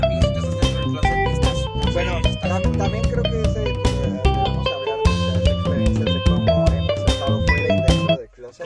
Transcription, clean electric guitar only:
0.03 E5
0.24 D5
0.44 C5
0.65 C5
1.05 G4
1.26 B4
1.46 C5
1.67 A4
1.87 B4
2.25 D#5
2.45 C#5
2.65 B4
2.85 C#5
3.25 D#5
3.44 D5
3.66 B4
3.85 B4
4.25 G4
4.45 B4
4.66 C5
4.87 A4
5.07 C5
5.47 D5
5.67 C5
5.88 B4
6.07 C5
6.48 E5
6.68 C5
6.89 D5
7.09 C5
7.49 B4
7.70 E5
7.90 C5
8.09 E5

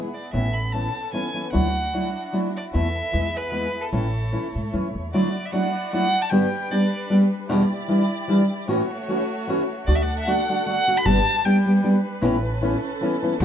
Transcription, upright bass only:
0.33 A1
1.54 D2
2.74 E2
3.13 E2
3.93 A1
4.55 G#2
4.73 F#2
4.95 E2
9.87 D2
11.06 G1
12.22 A1
13.40 D2

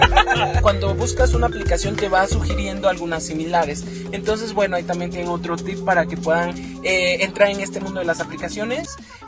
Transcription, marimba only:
0.03 F4
0.21 A#4
0.36 C5
0.54 G#4
0.68 A#4
0.87 F4
1.01 G#4
1.20 F4
1.34 E4
1.52 G4
1.66 G4
1.85 E4
1.99 G4
2.18 A#4
2.32 D4
2.51 C5

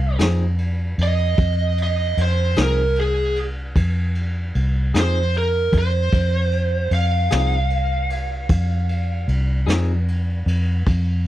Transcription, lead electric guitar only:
Already playing: F5
1.03 D#5
1.83 D#5
2.22 C5
2.62 A#4
3.00 G#4
5.00 C5
5.38 A#4
5.78 C5
6.94 F5

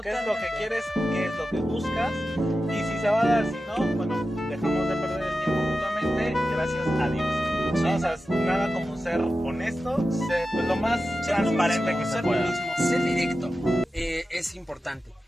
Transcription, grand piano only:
0.96 A1 A2 E3 A3 C4 A4
1.51 E1 E2 E3 A3 C4 A4
2.36 A1 A2 E3 A3 C4 A4
3.22 D2 D3 F3 A3 D4 A4
3.77 A1 A2 F3 A3 D4
3.81 A4
4.62 D2 D3 F3 A3 D4 A4
5.47 D#2 D#3 A3 B3 F#4
6.03 D#2 D#3 A3 B3 F#4
6.85 D#2 D#3 A3 B3
6.89 F#4
7.51 C#2
7.59 D2
7.66 D#2
7.72 E2 E3 G#3 B3 G#4
8.28 B1 B2 E3 G#3 B3 G#4
9.12 E2 E3 G#3 B3 G#4
9.97 A1 A2 E3 A3 C4 A4
10.52 E1 E2 E3 A3 C4 A4
11.37 A1 A2 E3 A3 C4
11.41 A4
12.23 B1 B2 D3 F3 B3 F4
12.77 F1 F2 D3 F3 B3
12.82 F4
13.62 B1 B2 D3 F3 B3 F4

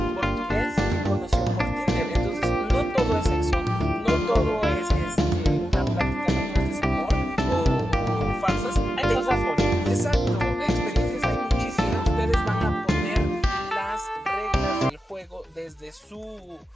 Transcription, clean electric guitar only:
Already playing: F4
0.23 F4
0.50 D4
1.60 D4
2.43 G4
2.98 A4
3.53 G4
4.08 F4
4.63 F4
6.01 D4
6.83 G4
7.38 A4
7.93 G4
8.48 F4
9.03 F4
9.31 D4
10.41 D4
11.24 G4
11.79 A4
12.34 G4
12.89 F4
13.44 G4
13.71 A4
14.26 G4
14.54 G4

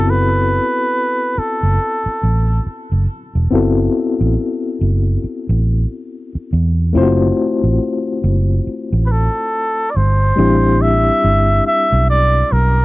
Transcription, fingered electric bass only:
Already playing: F#1
1.38 muted fingered electric bass stroke
1.63 F#1
2.06 muted fingered electric bass stroke
2.23 A1
2.66 muted fingered electric bass stroke
2.92 F#1
3.35 E1
3.52 F#1
4.21 A1
4.81 F#1
5.24 muted fingered electric bass stroke
5.49 A1
6.35 muted fingered electric bass stroke
6.53 E2
6.95 F#1
7.64 A1
8.24 F#1
8.67 muted fingered electric bass stroke
8.93 A1
9.96 G1
10.38 A1
11.24 G1
11.92 B1
12.52 B1

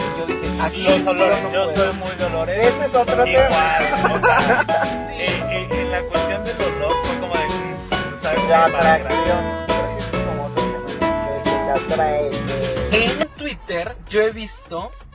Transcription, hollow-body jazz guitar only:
Already playing: G#4 B4
0.29 F#4 A4
0.88 D4 F#4
1.19 E4 G4
2.64 A4 C#5
3.08 C#5 E5
3.37 D5 F#5
3.80 D5 G#5
4.21 F#5
4.39 F#5 A5
4.69 E5 G#5
6.14 B4 E5
6.60 G#4 C#5
6.90 G#4 B4
7.34 F#4 A#4
7.92 C#5 F#5
8.33 B4 C#5 D5
8.67 A4 C#5
9.10 E4 B4
9.69 B4 E5
10.13 A4 C#5
10.57 F#4 B4
11.01 E4 A4
11.46 E4 G#4
11.75 F#4 A4

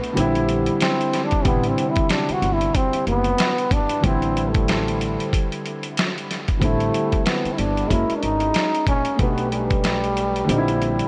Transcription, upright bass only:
0.17 A#1
1.45 A1
2.29 muted upright bass stroke
2.42 G1
2.94 muted upright bass stroke
3.07 F#1
3.71 G1
4.04 A1
6.62 A1
7.45 muted upright bass stroke
7.59 G1
7.91 F#1
8.23 G#1
8.87 A#1
9.19 B1
10.49 A#1

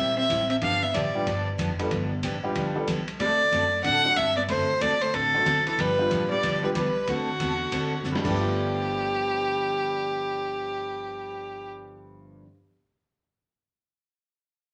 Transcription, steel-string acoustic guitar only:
Already playing: C3 G3 A#3 E4
0.00 G4
0.29 C3 G3 A#3 E4 G4
0.61 D3 F3 B3 D4 G4
0.94 D3 F3 B3 D4 G4
1.26 D3 F3 B3 D4 G4
1.58 D3 F3 B3 D4 G4
1.91 D3 F3 B3 D4 G4
2.23 D3 F3 B3 D4 G4
2.55 D3 F3 B3 D4 G4
2.87 D3 F3 B3 D4 G4
3.19 D3 A3 C4 F#4 A4
3.52 D3 A3 C4 F#4 A4
3.84 D3 A3 C4 F#4 A4
4.16 D3 A3 C4 F#4 A4
4.49 D3 A3 C4 F#4 A4
4.80 D3 A3 C4 F#4 A4
5.13 D3 A3 C4 F#4 A4
5.45 D3 A3 C4 F#4 A4
5.78 D3 F3 B3 D4 G4
6.10 D3 F3 B3 D4 G4
6.43 D3 F3 B3 D4 G4
6.75 D3 F3 B3 D4 G4
7.08 D3 A3 C4 F#4 A4
7.40 D3 A3 C4 F#4 A4
7.72 D3 A3 C4 F#4 A4
8.04 D3 A3 C4 F#4 A4
8.24 G2 D3 F3 B3 D4 G4

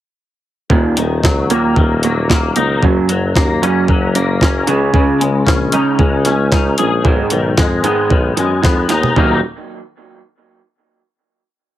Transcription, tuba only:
0.70 D#1
0.97 D#1
1.24 C#2
1.76 D#1
2.56 C#2
2.83 F#1
3.10 F#1
3.36 D#2
3.88 F#1
4.68 C#2
4.94 C#2
5.22 C#2
5.47 A#1
5.99 C#2
6.79 A#1
7.04 B1
7.31 B1
7.57 F2
8.10 B1
8.37 F#2
8.64 F2
8.91 D#2
9.17 D#1

